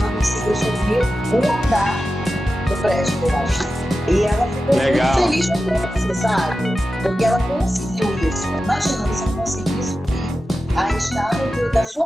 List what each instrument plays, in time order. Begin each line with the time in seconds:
Already playing: overdriven electric guitar B2 F#3, clean electric guitar D#5
0.00 picked electric bass G#2, overdriven electric guitar B3 D#4 F#4, kick, closed hi-hat
0.18 picked electric bass B1, overdriven electric guitar B2 F#3 B3 D#4 F#4, kick, closed hi-hat
0.22 clean electric guitar D#5
0.41 picked electric bass B1, closed hi-hat
0.52 snare
0.59 picked electric bass B1, overdriven electric guitar F#3 B3 D#4, clean electric guitar D#5, snare, closed hi-hat, tambourine
0.63 overdriven electric guitar F#4
0.79 overdriven electric guitar B3 D#4 F#4, kick, closed hi-hat
1.01 picked electric bass B1, clean electric guitar F#5, kick, closed hi-hat
1.23 picked electric bass B1, closed hi-hat
1.41 picked electric bass B1, overdriven electric guitar B2 F#3 B3 D#4 F#4, clean electric guitar C#5, snare, closed hi-hat, tambourine
1.62 picked electric bass F#1, overdriven electric guitar C#3 F#3 A#3 C#4 F#4, kick, crash
1.66 overdriven electric guitar F#2
1.81 picked electric bass F#1, overdriven electric guitar F#2 C#3 F#3 A#3 C#4
1.85 overdriven electric guitar F#4, clean electric guitar C#5
1.96 snare
2.05 picked electric bass F#1, closed hi-hat
2.24 picked electric bass F#1, overdriven electric guitar F#3 A#3 C#4 F#4, clean electric guitar C#5, snare, closed hi-hat, tambourine
2.44 picked electric bass F#1, overdriven electric guitar F#3 A#3 C#4 F#4, kick, closed hi-hat
2.67 picked electric bass F#1, clean electric guitar D#5, kick, closed hi-hat
2.88 picked electric bass F#1, closed hi-hat
3.07 picked electric bass F#1, overdriven electric guitar F#2 C#3 F#3 A#3 C#4 F#4, clean electric guitar D#5, snare, closed hi-hat, tambourine
3.27 picked electric bass E2, overdriven electric guitar F#3 A#3 C#4 F#4, clean electric guitar C#5, kick, closed hi-hat
3.47 picked electric bass E1, overdriven electric guitar E2 B2 E3 G#3 B3 G#4, clean electric guitar B4, kick, closed hi-hat
3.69 picked electric bass E1, closed hi-hat
3.81 snare
3.89 picked electric bass E1, overdriven electric guitar E3 G#3 B3 G#4, snare, closed hi-hat, tambourine
4.09 overdriven electric guitar E3 G#3 B3 G#4, kick, closed hi-hat
4.32 picked electric bass E1, kick, closed hi-hat
4.52 picked electric bass E1, closed hi-hat
4.72 picked electric bass E1, overdriven electric guitar E2 B2 E3 G#3 B3 G#4, snare, closed hi-hat, tambourine
4.94 picked electric bass A#1, overdriven electric guitar E3 G#3 B3 G#4, snare
5.03 snare
5.13 picked electric bass B1, overdriven electric guitar B2 F#3 B3, kick, crash
5.34 picked electric bass B1, overdriven electric guitar B2 F#3, closed hi-hat
5.41 clean electric guitar F#5
5.54 picked electric bass B1, overdriven electric guitar B2 F#3, clean electric guitar D#5, snare, closed hi-hat, tambourine
5.68 clean electric guitar B4
5.74 overdriven electric guitar B2 F#3 B3, kick, snare, closed hi-hat
5.83 clean electric guitar F#5
5.95 picked electric bass B1, overdriven electric guitar B2 F#3, clean electric guitar D#5, kick, closed hi-hat
6.10 clean electric guitar B4
6.16 picked electric bass B1, overdriven electric guitar B2 F#3, closed hi-hat
6.21 clean electric guitar F#5
6.28 snare
6.34 picked electric bass B1, overdriven electric guitar B2 F#3 B3, clean electric guitar D#5, snare, closed hi-hat, tambourine
6.50 clean electric guitar B4
6.58 overdriven electric guitar B2 F#3, picked electric bass B2, closed hi-hat
6.65 clean electric guitar F#5
6.75 picked electric bass B1, overdriven electric guitar B2 F#3 B3, clean electric guitar D#5, kick, closed hi-hat
6.93 clean electric guitar B4
6.97 overdriven electric guitar B2 F#3, closed hi-hat
7.04 clean electric guitar F#4
7.18 picked electric bass B1, overdriven electric guitar B2 F#3, snare, closed hi-hat, tambourine
7.38 overdriven electric guitar B2 F#3 B3, kick, closed hi-hat
7.59 picked electric bass B1, overdriven electric guitar B2 F#3, kick, closed hi-hat
7.79 overdriven electric guitar B2 F#3, closed hi-hat
7.99 picked electric bass F1, overdriven electric guitar B2 F#3 B3, clean electric guitar D#5, snare, closed hi-hat, tambourine
8.17 clean electric guitar C#5
8.22 picked electric bass F#1, overdriven electric guitar F#2 C#3 F#3, kick, closed hi-hat
8.32 clean electric guitar G#4
8.42 picked electric bass F#1, overdriven electric guitar F#2 C#3 F#3, clean electric guitar D#5, closed hi-hat
8.59 overdriven electric guitar F#2, clean electric guitar C#5
8.64 picked electric bass F#1, overdriven electric guitar C#3, closed hi-hat
8.72 clean electric guitar G#4
8.84 picked electric bass F#1, overdriven electric guitar F#2 C#3, clean electric guitar F#4, snare, closed hi-hat, tambourine
9.05 overdriven electric guitar F#2 C#3 F#3, kick, snare, closed hi-hat
9.25 picked electric bass F#1, overdriven electric guitar F#2 C#3, kick, closed hi-hat
9.46 picked electric bass F#1, overdriven electric guitar F#2 C#3, closed hi-hat
9.57 snare
9.66 picked electric bass F#1, overdriven electric guitar F#2 C#3 F#3, snare, closed hi-hat, tambourine
9.87 picked electric bass F#2, overdriven electric guitar F#2 C#3, closed hi-hat
10.07 picked electric bass E1, overdriven electric guitar E2 B2 E3, kick, closed hi-hat
10.29 overdriven electric guitar E2 B2, closed hi-hat
10.49 picked electric bass E1, overdriven electric guitar E2 B2, snare, closed hi-hat, tambourine
10.68 overdriven electric guitar E2 B2 E3, kick, closed hi-hat
10.89 picked electric bass E1, overdriven electric guitar E2 B2, clean electric guitar E5, kick, closed hi-hat
11.11 overdriven electric guitar E2 B2, clean electric guitar F#5, closed hi-hat
11.32 picked electric bass G#1, overdriven electric guitar E2 B2 E3, clean electric guitar D#5, snare, closed hi-hat, tambourine
11.52 picked electric bass G#1, overdriven electric guitar E2 B2, clean electric guitar C#5, closed hi-hat
11.73 picked electric bass B1, overdriven electric guitar B2 F#3 B3, kick, closed hi-hat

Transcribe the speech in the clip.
ela conseguiu subir um andar do prédio dela. E ela ficou Legal. muito feliz por isso, sabe? Porque ela conseguiu isso. Imagina você não conseguir subir a escada do, da sua